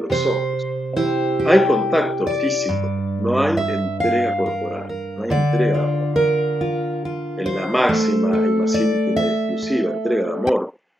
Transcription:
steel-string acoustic guitar
Already playing: D5
0.10 C3 C5
0.96 E4 G4 C5
1.39 G4
2.27 D5
2.69 G2
3.57 E5
4.00 F5
4.46 A#4
4.89 A#4
5.30 D3 D5
5.74 F4
6.16 A#4
6.61 F4
7.05 F4
7.46 C5
7.89 A3
8.33 A4
8.74 D5
9.16 E5
9.62 A4

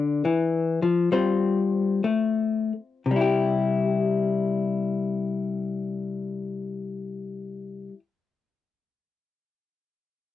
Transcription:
hollow-body jazz guitar
Already playing: D3 D4 D5
0.25 E3
0.82 F3
1.12 G3 C4 F4 C5
2.04 A3
3.06 C3
3.11 G3
3.16 E4
3.21 G4

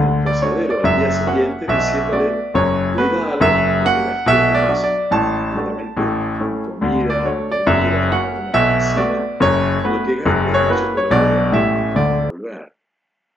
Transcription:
grand piano
Already playing: D2 D3
0.26 D5
0.42 A3 D4 F#4 C#5
0.70 D5
0.83 F#1 F#2 E5
1.27 A#3 C#4 F#4 F#5
1.68 B1 B2 E5
2.12 A3 B3 F#4 D5
2.54 F#1 F#2 C#5
2.97 A3 B3 F#4 B4
3.40 F#1 F#2 E5
3.85 A#3 C#4 F#4 F#5
4.26 B1 B2 E5
4.54 D5
4.68 F#3 D4 F#4
4.84 D5
5.11 A1 A2 A5
5.55 A3 D4 F#4
5.97 A1 A2
6.40 A3 C#4 E4
6.81 D2 D3
7.10 D5
7.24 A3 D4 F#4 C#5
7.52 D5
7.67 F#1 F#2 E5
8.11 A#3 C#4 F#4 F#5
8.54 B1 B2 E5
8.97 A3 B3 F#4 D5
9.40 F#1 F#2 C#5
9.84 A3 B3 F#4 B4
10.25 F#1 F#2
10.54 C#5
10.69 A#3 E4 F#4 B4
10.97 C#5
11.10 B1 B2 F#3 D4 F#4 D5
11.52 A1 A2 A3 C#4 G4 E5
11.95 D2 D3 D5

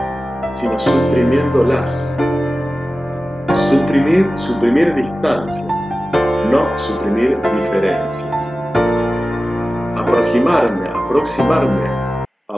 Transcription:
grand piano
Already playing: C2 C3 E4 G4 A#4 C5 D5
0.00 G5
0.43 E5
0.65 C5
0.86 F1 F2 D4 F4 A4 C5
2.18 D4 F4 A4 D5
3.48 G1 G2 F4 G4 A#4 C#5
3.56 D5
5.48 F5
5.69 A5
5.91 G5
6.13 D2 D3 F4 A4 C5 D5
7.43 F4 A4 C5 E5
7.88 F5
8.32 A5
8.75 A#1 A#2 F4 A4 A#4 D5
10.07 F4 A4 A#4 C5
10.14 D5
10.51 A5
10.95 C6
11.17 A#5
11.39 C2 C3 E4 G4 A#4 C5

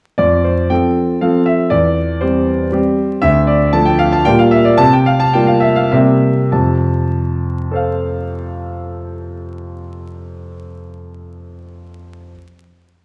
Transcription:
grand piano
0.18 F2 D5
0.44 C5
0.70 F3 C4 A4 G5
1.21 F3 C4 A4 F5
1.46 E5
1.70 E2 D5
2.21 G3 C4 G4 C5
2.72 G3 C4 G4
3.22 D2 E5
3.47 D5
3.73 F3 A3 A4 A5
3.85 G5
3.99 F5
4.12 A5
4.25 A#2 G3 A#3 G4 G5
4.39 F5
4.51 E5
4.65 D5
4.78 C3 A5
4.93 G5
5.06 F5
5.20 A5
5.33 G3 A#3 F4 G5
5.47 F5
5.60 E5
5.76 F5
5.92 C3 G3 A#3 G4 E5
6.52 F2 C3 A5
7.71 A4 C5
7.75 F5

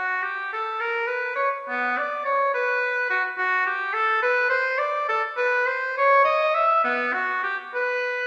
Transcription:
oboe
Already playing: F#4
0.23 G4
0.52 A4
0.80 A#4
1.07 B4
1.35 C#5
1.69 B3
1.98 D5
2.25 C#5
2.54 B4
3.10 F#4
3.38 F#4
3.66 G4
3.93 A4
4.22 B4
4.50 C5
4.78 D5
5.09 A4
5.37 B4
5.66 C5
5.97 C#5
6.24 D#5
6.54 E5
6.84 B3
7.13 F#4
7.43 G4
7.75 B4

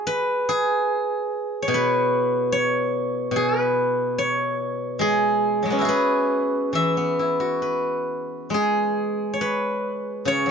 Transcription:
guzheng
Already playing: F#4 G#4
0.07 B4
0.49 G#4
1.62 C#5
1.68 B2
1.74 B4
2.52 C#5
3.31 B2
3.36 G#4
3.61 B4
4.18 C#5
4.99 G#3 G#4
5.63 F#3 G#3
5.70 B3 C#4
5.79 E4 F#4
5.85 G#4 B4
6.73 E3 E5
6.97 B3
7.19 E4
7.40 F#4
7.62 B4
8.50 G#3
8.54 G#4
9.33 C#5
9.41 B4
10.25 C#3 C#5
10.46 F#3

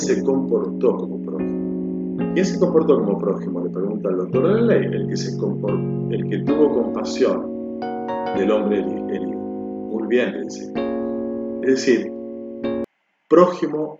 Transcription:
tine electric piano
Already playing: F#3 C4 D#4 G#4
1.39 F#3 C4 D#4 F#4
2.19 F3 A#3 C#4 G#4
4.33 C#3 F#3 A#3 F4 G#4
5.68 C#3 F#3 A#3 F4 G#4
6.47 A#3 C#4 D#4 F#4 C#5
7.82 A#4 F#5
8.09 C#5 A#5
8.26 A#4 F#5
8.34 G#3 C4 D#4 F#4 C5
10.75 A#3 C#4 F4 G#4 C#5
12.64 A#3 C#4 F4 G#4 C#5

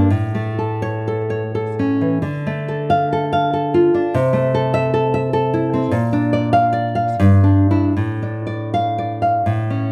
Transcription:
nylon-string guitar
0.10 A2
0.35 A3
0.59 A4
0.82 C#5
1.08 A4
1.30 C#5
1.55 A4
1.79 C#4
2.01 E3
2.22 D3
2.47 A3
2.68 A4
2.90 F5
3.13 A4
3.33 F5
3.53 A4
3.74 F4
3.94 D4
4.14 C3
4.33 A3
4.54 A4
4.74 E5
4.94 A4
5.14 E5
5.33 A4
5.54 E4
5.74 C4
5.91 A#2
6.13 D4
6.33 D5
6.53 F5
6.73 D5
6.95 F5
7.20 G2
7.44 D4
7.71 D4 E4
7.97 A2
8.22 D4
8.47 D5
8.74 F5
8.98 D5
9.22 F5
9.46 A2
9.70 C#4

